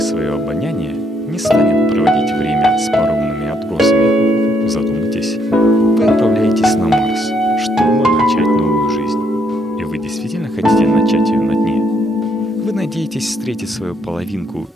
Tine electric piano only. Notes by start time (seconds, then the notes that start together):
Already playing: A3 C#4 E4 G#4 B4
1.52 A3 D4 E4 F#4 B4
3.80 A3 C#4 E4 G#4 B4
5.52 A3 C#4 E4 G4 B4
6.08 A3 D4 E4 F#4 C#5
7.80 A#3 D#4 G4 G#4 C5
8.37 A3 D4 F#4 G4 B4
10.63 G#3 A3 C#4 E4
10.68 B4